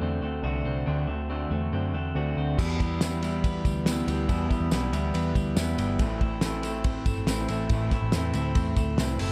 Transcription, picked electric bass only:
0.01 E2
0.22 D2
0.43 C2
0.65 C2
0.87 D2
1.08 D2
1.51 E2
1.73 F#2
1.94 E2
2.15 D2
2.37 D2
2.59 E2
3.65 D2
4.07 D2
4.29 E2
4.60 E2
4.72 B1
4.93 D2
5.15 E2
5.35 D2
5.56 E2
5.78 G1
5.99 A1
7.06 G1
7.28 A1
7.49 A1
7.70 A1
8.02 A1
8.13 E2
8.34 D2
8.55 E2
8.76 D2
8.98 C2
9.19 F#1

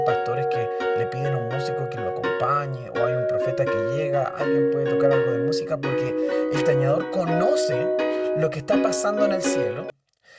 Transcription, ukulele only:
Already playing: C#4
0.08 F#4 A#4 C#5
0.53 F#4 C#5
0.80 F#4 A#4 C#5
1.25 F#4 C#5
1.51 F#4 A#4 C#5
1.97 F#4 C#5
2.23 F4 F#4 A#4 C#5
2.95 F#4 A#4 C#5
3.40 F4 C#5
3.66 F4 A#4 C#5
4.13 F4 F#4 C#5
4.40 F4 F#4 A#4 C#5
4.86 F4 F#4 C#5
5.11 F4 F#4 A#4 C#5
5.83 D#4 F#4 G#4 B4
6.29 D#4 F#4 B4
6.54 D#4 F#4 G#4 B4
7.00 D#4 F#4 B4
7.27 D#4 F#4 G#4 B4
7.71 D#4 F#4 B4
7.99 D#4 F#4 G#4 B4
8.72 C#4 F#4 G#4 B4
9.17 C#4 F#4 B4
9.44 C#4 F#4 G#4 B4

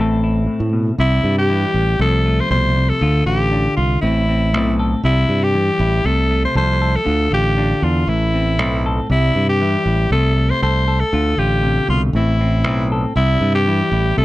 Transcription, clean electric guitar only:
Already playing: A2
0.00 A3 C4 E4 A4
0.24 E4
0.47 A2
0.73 B2
0.99 C3 G3
1.25 G3
1.49 E3 E4
1.75 muted clean electric guitar stroke
2.00 C3 F3 A3
2.26 A3
2.51 B2
2.76 C3
3.02 D3 F4
3.27 F4
3.52 D4 F4
4.03 A2 C4
4.29 C4
4.53 A3 C4
4.79 A4
5.04 C3 G3
5.29 G3
5.54 E3, muted clean electric guitar stroke
5.80 E4
6.05 C3 A3
6.31 A3
6.55 F3 A4
6.82 A4
7.05 D3 F4
7.32 F4
7.57 D4 F4
7.84 D4
8.09 A2, muted clean electric guitar stroke
8.34 C4
8.59 A3 C4
8.86 A4
9.10 C3 G3
9.37 G3
9.61 E3 E4
9.87 E4
10.12 C3 A3
10.37 A3
10.63 A4, muted clean electric guitar stroke
10.88 A4
11.13 D3 F4
11.39 F4
11.63 C3
11.89 B2
12.15 A2 C4
12.41 C4
12.66 C4
12.92 A4
13.16 C3 G3
13.42 G3
13.67 E3 E4
13.93 E4
14.17 C3 A3

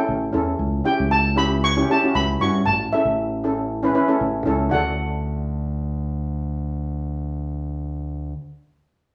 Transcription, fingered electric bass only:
0.08 A1
0.34 E2
0.59 C#2
1.00 C#2
2.15 C#2
2.40 G2
2.66 A1
3.05 A1
4.21 A1
4.47 C#2
4.72 D2

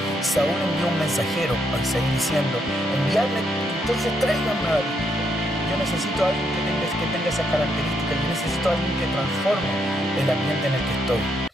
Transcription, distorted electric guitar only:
Already playing: C3 E3
0.00 G3 C4 E4
0.36 G3 C4 E4
0.75 E3 G3 C4 E4
1.13 G3 C4 E4
1.51 C3 E3 G3 C4 E4
1.90 G3 C4 E4
2.29 E3 G3 C4 E4
2.67 G3 C4 E4
3.05 E3 G3 C4 E4
3.45 G3 C4 E4
3.82 D3 A3 D4 F4
4.21 A3 D4 F4
4.60 D3 A3 D4 F4
4.98 A3 D4 F4
5.36 D3 A3 D4 F4
5.75 A3 D4 F4
6.13 D3 A3 D4 F4
6.52 A3 D4 F4
6.91 D3 A3 D4 F4
7.30 A3 D4 F4
7.69 D3 A3 D4 F4
8.07 A3 D4 F4
8.46 C3 E3 G3 C4 E4
8.86 G3 C4 E4
9.24 E3 G3 C4 E4
9.62 G3 C4 E4
10.02 E3 G3 C4 E4
10.41 G3 C4 E4
10.80 C3 E3 G3 C4 E4
11.19 G3 C4 E4

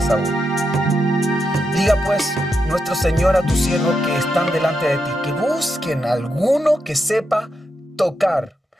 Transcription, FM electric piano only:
Already playing: D3 G3 A#3 F4
0.86 D3 G3
0.90 A#3 F4
3.44 D3 A3
3.51 C4 F4

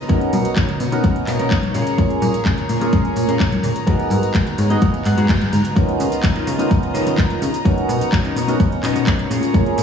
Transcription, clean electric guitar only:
0.09 C#4 D#4 A#4
0.56 C#4 D#4 A#4
0.80 muted clean electric guitar stroke
1.03 C#4 D#4 A#4
1.27 F5, muted clean electric guitar stroke
1.39 C#4 D#4 A#4
1.51 D#5
1.74 C#4 G#4 A#4
2.45 C#4 G#4 A#4
2.69 muted clean electric guitar stroke
2.93 C#4 G#4 A#4
3.16 muted clean electric guitar stroke
3.28 C#4 G#4 A#4
3.75 muted clean electric guitar stroke
3.87 B3 F#4 A#4
4.34 B3 F#4 A#4
4.58 C#5, muted clean electric guitar stroke
4.70 D#5
4.81 B3 F#4 A#4 F5
5.05 F#5, muted clean electric guitar stroke
5.17 B3 F#4 G#4
5.29 G#5
5.53 A#5
5.65 muted clean electric guitar stroke
6.00 muted clean electric guitar stroke
6.12 muted clean electric guitar stroke
6.35 B3 D#4 F4 A#4
6.59 muted clean electric guitar stroke
6.94 B3 D#4 F4 A#4
7.89 muted clean electric guitar stroke
8.01 muted clean electric guitar stroke
8.25 B3 C#4 D#4 A#4
8.48 muted clean electric guitar stroke
8.83 B3 C#4 D#4 A#4
9.30 C#4 F4 G#4 A#4
9.78 muted clean electric guitar stroke

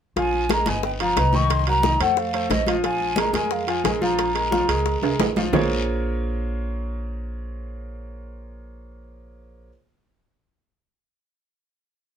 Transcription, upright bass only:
0.16 A#1
0.66 G1
1.16 C2
2.00 F2
2.50 A#1
3.33 F2
3.84 A#1
4.69 C#2
5.02 C2
5.19 A#1
5.53 A#1

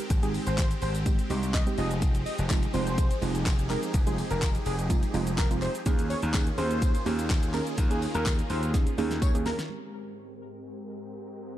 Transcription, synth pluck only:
0.23 G#3 C4 D#4 G4
1.06 G#3 C4 D#4 G4
1.30 G#3 C4 D#4 G4
1.67 G#3 C4 D#4 G4
1.78 G#3 C4 D#4 F4
2.50 G#3 C4 D#4 F4
2.74 G#3 C4 D#4 F4
3.22 G#3 C4 D#4 F4
3.70 G#3 C4 D#4 G#4
4.06 G#3 C4 D#4 F4
4.90 G#3 C4 D#4 F4
5.14 G#3 C4 D#4 F4
5.50 G#3 C4 D#4 F4
5.86 A#3 C#4 D#4 G#4
6.34 A#3 C#4 D#4 G#4
6.58 A#3 C#4 D#4 G#4
7.06 A#3 C#4 D#4 G4
7.54 A#3 C#4 D#4 G#4
7.90 A#3 C#4 D#4 G#4
8.74 A#3 C#4 D#4 G#4
8.98 A#3 C#4 D#4 G#4
9.34 A#3 C#4 D#4 G#4
9.70 G#3 C4 G4

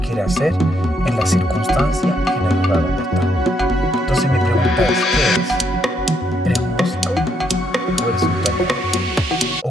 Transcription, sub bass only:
0.26 F#1
0.50 F#2
0.84 C#2
0.98 F#1
1.21 F#2
1.45 A1
1.69 F#1
1.79 F#1
2.16 F#1
2.40 F#2
2.74 C#2
2.88 F#1
3.12 F#2
3.36 A1
3.59 F#1
3.70 F#1
4.07 F#1
4.31 F#2
4.65 C#2
4.78 F#1
5.13 F#1
5.50 F#1
5.60 F#1
5.97 F#1
6.21 F#2
6.55 C#2
6.69 F#1
6.93 F#2
7.16 A1
7.40 F#1
7.51 F#1
7.88 F#1
8.12 F#2
8.46 C#2
8.59 F#1
8.83 F#2
9.07 A1
9.31 F#1
9.41 F#1

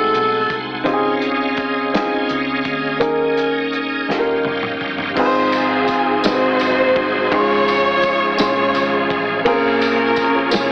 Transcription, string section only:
5.53 C4 F4 G#4
6.26 D#4 F#4 C5
7.34 F4 C#5
8.40 F4 C#5
9.82 C#4 F4 A#4
10.53 F4 G#4 C#5

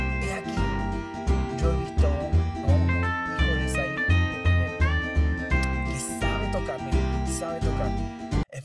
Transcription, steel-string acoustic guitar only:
0.09 A#3 E4 G4
0.21 G3 A#3 E4 G4
0.44 A#3 E4 G4
0.57 C3 G3 A#3 E4 G4
0.79 A#3 E4 G4
0.92 G3 A#3 E4 G4
1.14 A#3 E4 G4
1.27 C3 G3 A#3 E4 G4
1.49 A#3 E4 G4
1.62 G3 A#3 E4 G4
1.85 A#3 E4 G4
1.98 C3 G3 A#3 E4 G4
2.20 A#3 E4 G4
2.33 G3 A#3 E4 G4
2.55 A#3 E4 G4
2.68 F3 C4 D#4 A4
2.90 C4 D#4 A4
3.03 F3 C4 D#4 A4
3.26 C4 D#4 A4
3.39 F3 C4 D#4 A4
3.61 C4 D#4 A4
3.74 F3 C4 D#4 A4
3.97 C4 D#4 A4
4.09 F3 C4 D#4 A4
4.32 C4 D#4 A4
4.45 F3 C4 D#4 A4
4.67 C4 D#4 A4
4.80 F3 C4 D#4 A4
5.02 C4 D#4 A4
5.15 F3 C4 D#4 A4
5.37 C4 D#4 A4
5.50 C3 G3 A#3 E4 G4
5.73 A#3 E4 G4
5.85 G3 A#3 E4 G4
6.07 A#3 E4 G4
6.20 C3 G3 A#3 E4 G4
6.43 A#3 E4 G4
6.56 G3 A#3 E4 G4
6.78 A#3 E4 G4
6.91 C3 G3 A#3 E4 G4
7.12 A#3 E4 G4
7.25 G3 A#3 E4 G4
7.48 A#3 E4 G4
7.61 C3 G3 A#3 E4 G4
7.84 A#3 E4 G4
7.97 G3 A#3 E4 G4
8.19 A#3 E4 G4
8.31 G2 D3 F3 B3 D4 G4

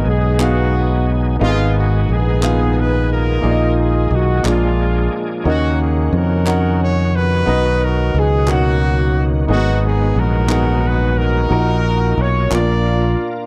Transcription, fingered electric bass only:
0.05 B1
1.41 G#1
2.09 A#1
3.44 A#1
4.11 B1
4.44 A#1
5.45 D#2
6.13 F2
7.47 B1
8.14 C#2
9.48 G#1
10.16 A#1
11.51 A#1
12.17 B1
12.51 A#1

